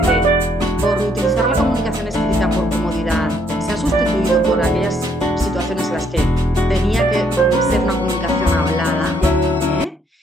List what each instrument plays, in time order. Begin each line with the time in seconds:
0.00 upright bass E1, nylon-string guitar E3 G#3, tine electric piano E4 G#4 D5, kick, cross-stick, snare, shaker
0.05 nylon-string guitar D4 F#4, tine electric piano F#5, steel pan F#5
0.22 steel pan D5, snare, shaker
0.41 snare, shaker
0.60 nylon-string guitar G#3 D4 F#4, kick, cross-stick, snare, shaker
0.78 upright bass B1, nylon-string guitar B2, kick, snare, shaker
0.83 steel pan D5
0.97 snare, shaker
1.17 nylon-string guitar G#3 D4 F#4, cross-stick, snare, shaker
1.22 steel pan C5
1.36 steel pan B4, kick, snare, shaker
1.52 upright bass F1, tine electric piano A4 E5, kick, snare, shaker
1.56 nylon-string guitar F2 E3 A3 D4, tine electric piano D5 F5
1.74 snare, shaker
1.93 cross-stick, snare, shaker
2.13 nylon-string guitar E3 A3 D4, kick, snare, shaker
2.32 upright bass A1, nylon-string guitar F2, kick, snare, shaker
2.51 cross-stick, snare, shaker
2.71 nylon-string guitar E3 A3 D4, snare, shaker
2.90 kick, snare, shaker
3.10 upright bass F1, nylon-string guitar F2 E3 A3 D4, kick, cross-stick, snare, shaker
3.29 snare, shaker
3.48 nylon-string guitar E3 A3 D4, snare, shaker
3.67 kick, cross-stick, snare, shaker
3.85 upright bass A1, nylon-string guitar F2, kick, snare, shaker
3.92 steel pan D5
4.05 nylon-string guitar E3 A3 D4, snare, shaker
4.24 cross-stick, snare, shaker
4.29 steel pan C5
4.43 nylon-string guitar G#3 D4 F#4, kick, snare, shaker
4.48 steel pan A4
4.60 upright bass E1, nylon-string guitar E3, tine electric piano E4 G#4, kick, snare, shaker
4.65 tine electric piano D5 F#5
4.83 snare, shaker
5.01 cross-stick, snare, shaker
5.20 nylon-string guitar G#3 D4 F#4, kick, snare, shaker
5.40 upright bass B1, nylon-string guitar B2, kick, snare, shaker
5.59 cross-stick, snare, shaker
5.78 nylon-string guitar G#3 D4 F#4, snare, shaker
5.98 kick, snare, shaker
6.17 upright bass E1, nylon-string guitar E3 G#3 D4 F#4, kick, cross-stick, snare, shaker
6.36 snare, shaker
6.54 nylon-string guitar G#3 D4 F#4, snare, shaker
6.74 kick, cross-stick, snare, shaker
6.93 upright bass B1, nylon-string guitar B2, kick, snare, shaker
6.99 steel pan D5
7.13 nylon-string guitar G#3 D4 F#4, snare, shaker
7.31 cross-stick, snare, shaker
7.37 steel pan C5
7.51 nylon-string guitar F#3 B3 C#4, kick, snare, shaker
7.55 steel pan B4
7.67 upright bass A1, tine electric piano C#4 A4, string section C#6, kick, snare, shaker
7.71 nylon-string guitar A2, tine electric piano B4 F#5, string section B4 F#5
7.89 snare, shaker
8.08 cross-stick, snare, shaker
8.27 nylon-string guitar F#3 B3 C#4, kick, snare, shaker
8.46 upright bass E2, nylon-string guitar E3, kick, snare, shaker
8.65 cross-stick, snare, shaker
8.85 nylon-string guitar F#3 B3 C#4, snare, shaker
9.03 kick, snare, shaker
9.21 upright bass D2, nylon-string guitar D3 F#3 C#4 E4, tine electric piano F#4 C#5, string section C#5 F#5 E6, kick, cross-stick, snare, shaker
9.25 tine electric piano E5
9.42 snare, shaker
9.61 nylon-string guitar F#3 C#4 E4, snare, shaker
9.80 kick, cross-stick, snare, shaker